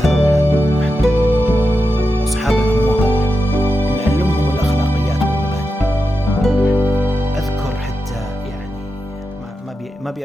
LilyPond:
<<
  \new Staff \with { instrumentName = "String section" } { \time 6/8 \key g \major \tempo 4. = 35 << { <d'' d'''>2.~ | <d'' d'''>2. | <d' g' b' g''>2. | } \\ { <a' fis''>2. | <b' g''>2. | r2. | } >> }
  \new Staff \with { instrumentName = "Nylon-string guitar" } { \time 6/8 \key g \major d''4 b'4 r8 a'8 | g'2~ g'8 r8 | b'2. | }
  \new Staff \with { instrumentName = "Felt piano" } { \time 6/8 \key g \major fis8 <a d' fis'>8 d'8 a4. | b8 <b d' g'>8 d'8 b4. | <b d' g'>2. | }
  \new Staff \with { instrumentName = "Upright piano" } { \time 6/8 \key g \major d8 a8 fis'8 a8 fis'8 a8 | g8 d'8 g8 d'8 <g g''>8 <d' e''>8 | <g, d g b d'>2. | }
  \new Staff \with { instrumentName = "Fretless electric bass" } { \clef bass \time 6/8 \key g \major d,4 a,,8 a,,4 aes,,8 | g,,4 d,8 d,4 g,,8 | g,,2. | }
>>